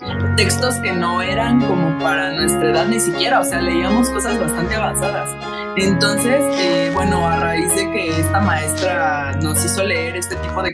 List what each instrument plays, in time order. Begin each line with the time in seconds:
0.07 double bass section F#1, timpani F#2, cello section F#2, french horn section A#3, oboe F#4, flute A#4, clarinet A#4
0.46 trombone section C#3 F#3, viola section F#4, oboe A#4, violin section C#5 F#5
0.84 trombone section C#3 F#3, french horn section A#3, viola section F#4, oboe F#4, clarinet A#4, flute A#4, violin section C#5 F#5
1.22 cello section C#2, double bass section C#2, french horn section C#4, oboe G#4, clarinet C#5, flute C#5
1.60 trombone section F3 G#3, oboe F4, viola section G#4, violin section C#5 F5
2.00 trombone section F3 G#3, viola section G#4, oboe A#4, violin section C#5 F5
2.36 double bass section C#2, cello section C#2, french horn section F4, oboe G#4, clarinet F5, flute F5
2.74 trombone section F3 G#3, viola section G#4, oboe A#4, violin section C#5 F5
3.13 trombone section F3 G#3, french horn section C#4, viola section G#4, violin section C#5 F5, flute C#5, clarinet C#5
3.49 double bass section C2, cello section C2, french horn section C4, oboe G#4, clarinet C5, flute C5
3.88 trombone section D#3 G#3, oboe D#4, viola section G#4, violin section D#5 G#5
4.27 trombone section D#3 G#3, french horn section A#3, oboe F#4, viola section G#4, clarinet A#4, flute A#4, violin section D#5 G#5
4.65 double bass section C#2, cello section C#2, french horn section G#3, oboe F4, clarinet G#4, flute G#4
5.03 trombone section F3 G#3, viola section G#4, oboe G#4, violin section F5 G#5
5.41 trombone section F3 G#3, french horn section G#3, oboe F4, clarinet G#4, flute G#4, viola section G#4, violin section F5 G#5
5.79 double bass section E1, cello section E2, french horn section C#4, oboe E4, clarinet C#5, flute C#5
6.17 trombone section E3 G#3, viola section G#4, oboe G#4, violin section C#5 G#5
6.56 trombone section E3 G#3, oboe F#4, viola section G#4, violin section C#5 G#5
6.94 double bass section E1, cello section E2, french horn section G#4, flute G#5, clarinet G#5
7.31 trombone section E3 G#3, oboe E4, viola section G#4, violin section C#5 G#5
7.69 trombone section E3 G#3, french horn section E4, viola section G#4, oboe G#4, violin section C#5 G#5, clarinet E5, flute E5
8.06 double bass section F#1, cello section F#2, french horn section D#4, oboe F#4, flute D#5, clarinet D#5
8.44 trombone section F#3 A#3, viola section A#4, oboe A#4, violin section C#5 F#5
8.82 trombone section F#3 A#3, french horn section C#4, viola section A#4, clarinet C#5, flute C#5, violin section C#5 F#5
9.18 double bass section F#1, cello section F#2, french horn section A#3, flute A#4, clarinet A#4
9.56 trombone section F#3 A#3, viola section A#4, violin section C#5 F#5, oboe C#5
9.95 trombone section F#3 A#3, oboe A#4, viola section A#4, violin section C#5 F#5
10.31 double bass section D#2, cello section D#2, french horn section D#4, oboe B4, flute D#5, clarinet D#5